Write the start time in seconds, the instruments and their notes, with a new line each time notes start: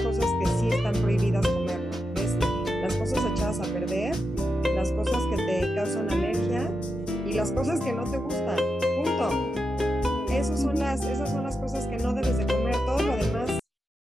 Already playing: upright bass C2, nylon-string guitar C3 A3 D#4 G4, tine electric piano C4 G4 A4 D#5, hollow-body jazz guitar G4
0.20 upright bass F2, hollow-body jazz guitar A#4, kick, snare, shaker
0.43 upright bass A#1, nylon-string guitar A#2 F3 A3 D4, tine electric piano F4 A4 C5, kick, cross-stick, snare, shaker
0.49 tine electric piano D5
0.69 hollow-body jazz guitar D5, snare, shaker
0.93 upright bass A#1, nylon-string guitar F3 A3 D4, snare, shaker
1.18 kick, snare, shaker
1.42 nylon-string guitar F2, upright bass F2, hollow-body jazz guitar C5, kick, cross-stick, snare, shaker
1.67 nylon-string guitar F3 A3 D4, snare, shaker
1.92 snare
2.16 upright bass A#1, nylon-string guitar F3 B3 D4, kick, cross-stick, snare, shaker
2.38 upright bass G1, nylon-string guitar G2, tine electric piano F4 A4, kick, snare, shaker
2.42 tine electric piano B4 D5, hollow-body jazz guitar B4
2.65 hollow-body jazz guitar A4, snare, shaker
2.89 upright bass G1, cross-stick, snare, shaker
3.14 nylon-string guitar F3 B3 D4, hollow-body jazz guitar B4, kick, snare, shaker
3.38 upright bass D2, nylon-string guitar D3, kick, snare, shaker
3.63 nylon-string guitar F3 B3 D4, cross-stick, snare, shaker
3.87 snare, shaker
4.12 upright bass B1, kick, snare, shaker
4.34 upright bass C2, nylon-string guitar C3 E3 D4, tine electric piano E4 G4, shaker
4.39 tine electric piano D5 B5
4.63 hollow-body jazz guitar C5, shaker
5.07 hollow-body jazz guitar C5
5.11 nylon-string guitar E3 B3 D4, hollow-body jazz guitar B4, shaker
5.36 upright bass G2, nylon-string guitar G2, hollow-body jazz guitar A4, shaker
5.59 upright bass G2, hollow-body jazz guitar G4, shaker
5.84 nylon-string guitar E3 B3 D4, shaker
6.09 upright bass C2, hollow-body jazz guitar F4, shaker
6.32 upright bass G1, nylon-string guitar G2 F3 A#3 D4, tine electric piano F4 A4 A#4, shaker
6.37 tine electric piano D5
6.58 shaker
6.82 shaker
7.07 nylon-string guitar G3 A#3 E4, shaker
7.29 upright bass C2, nylon-string guitar C3, tine electric piano E4 G4 A#4, shaker
7.35 tine electric piano D5
7.56 upright bass G2, tine electric piano G5, shaker
7.80 nylon-string guitar G3 A#3 E4, tine electric piano C6, shaker
8.05 upright bass C2, shaker
8.29 upright bass F2, nylon-string guitar F3 C4 D#4 G#4, tine electric piano G#4 C5, shaker
8.33 tine electric piano D#5
8.55 hollow-body jazz guitar C5, shaker
8.80 hollow-body jazz guitar C5, shaker
9.04 nylon-string guitar C4 D#4 G#4, hollow-body jazz guitar A#4, shaker
9.28 upright bass C2, nylon-string guitar C3, hollow-body jazz guitar A#4, shaker
9.53 upright bass C2, hollow-body jazz guitar G#4, shaker
9.78 nylon-string guitar C4 D#4 G#4, hollow-body jazz guitar G#4, shaker
10.02 upright bass D2, hollow-body jazz guitar B4, shaker
10.25 upright bass C#2, nylon-string guitar C#3 B3 F4 G4, tine electric piano G4 B4, shaker
10.31 tine electric piano F5
10.52 shaker
10.76 shaker
11.00 nylon-string guitar B3 F4 G4, tine electric piano G5, shaker
11.25 upright bass G#1, nylon-string guitar G#2, tine electric piano F5, shaker
11.50 upright bass G#1, shaker
11.74 nylon-string guitar B3 F4 G4, tine electric piano F5, shaker
11.99 upright bass C#2, shaker
12.20 upright bass C2, nylon-string guitar C3 G3, tine electric piano G4 B4 D5, kick, cross-stick, snare, shaker
12.24 nylon-string guitar B3 E4, tine electric piano E5
12.47 hollow-body jazz guitar C5, snare, shaker
12.72 hollow-body jazz guitar B4, snare, shaker
12.97 nylon-string guitar G3 C#4 E4, hollow-body jazz guitar A4, kick, snare, shaker
13.19 upright bass A1, nylon-string guitar A2, tine electric piano G4 B4, kick, cross-stick, snare, shaker
13.23 tine electric piano C#5 E5
13.46 upright bass E2, nylon-string guitar G3 C#4 E4, hollow-body jazz guitar G4, snare, shaker